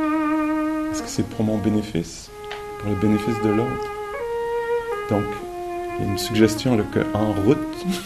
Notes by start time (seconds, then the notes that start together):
Already playing: D#4
0.99 A#3
1.07 C#4
1.16 A#3
1.24 C#4
1.32 A#3
1.40 C#4
1.49 A#3
2.30 G#4
4.14 C#5
4.20 A#4
4.92 G#4
5.38 F4
6.40 D#4
6.57 C#4
6.69 F4
6.80 C#4
6.92 D#4
7.74 F4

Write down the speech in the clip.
Est-ce que c'est pour mon bénéfice, pour le bénéfice de l'autre? Donc, il y a une suggestion qu'en route,